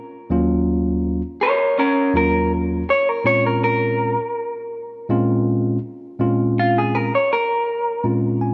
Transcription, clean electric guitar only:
1.41 A#4 C#5
1.79 C#4 A#4
2.17 A#4
2.90 C#5
3.09 A#4
3.27 C#5
3.47 A#4
3.64 A#4
6.59 F4
6.78 G#4
6.95 A#4
7.15 C#5
7.33 A#4

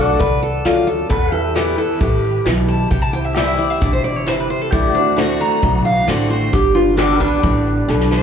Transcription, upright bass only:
Already playing: B1
0.20 C2
0.65 D2
1.10 E2
2.01 A1
2.46 B1
2.91 C2
3.82 G1
4.72 D2
5.63 B1
6.08 A1
6.53 G1
7.44 A1
7.89 B1

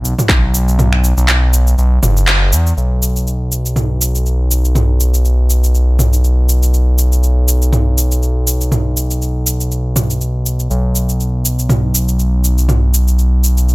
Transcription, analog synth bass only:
Already playing: B1
0.29 B1
1.17 B1
1.78 B1
2.03 F#1
2.27 F#1
2.52 E2
2.77 B1
10.70 B1

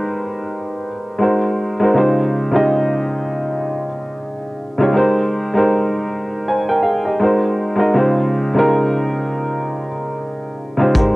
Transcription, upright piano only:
Already playing: G#3 D#4 G4 A#4 B4 C5
1.18 G#3 D#4 F#4 A#4
1.22 C5
1.80 G#3 D#4 F#4 A#4
1.84 C5
1.94 C#3 G#3 D#4 F4 G4 C5
2.51 C#3 G#3 D#4 F4 G4
2.56 D#5
4.78 C#3 G#3 D#4 F4 G4
4.82 C#5
4.93 G#3 D#4 G4 A#4
4.97 C5
5.54 G#3 D#4 G4 A#4
5.58 C5
6.48 C5 G#5
6.69 A#4 G5
6.83 G#4 F5
7.05 G4 D#5
7.20 G#3 D#4 F#4 A#4
7.24 C5
7.76 G#3 D#4 F#4 A#4
7.80 D#5
7.94 C#3 G#3 D#4 F4 G4 C5
8.55 C#3 G#3 D#4 F4 G4
8.59 A#4
10.77 C#3 G#3 D#4 F4 G4
10.82 C5
10.95 G#3 D#4 G4 A#4
10.99 C5

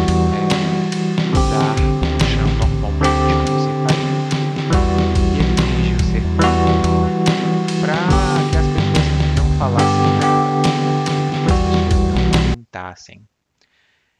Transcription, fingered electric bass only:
0.08 E2
2.02 D2
2.20 A1
2.87 D2
4.73 E2
5.39 B1
5.58 B1
6.24 E2
6.84 E2
8.77 G2
8.95 D2
9.62 G2
11.49 E2
12.15 B1
12.33 B1

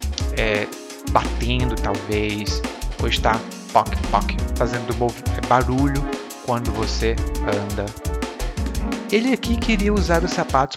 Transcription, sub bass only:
0.03 C#2
0.38 D#1
1.07 A#1
1.60 E1
1.77 B1
2.47 A1
2.82 E1
3.17 G#1
3.87 D#2
4.04 D#1
4.21 C#2
4.30 G#1
4.39 C#2
4.56 G#1
5.26 F#2
5.61 C#2
5.96 D#1
6.66 A#1
7.18 E1
7.35 B1
8.05 A1
8.40 E1
8.75 G#1
9.45 D#2
9.62 D#1
9.80 C#2
9.88 G#1
9.97 C#2
10.15 G#1

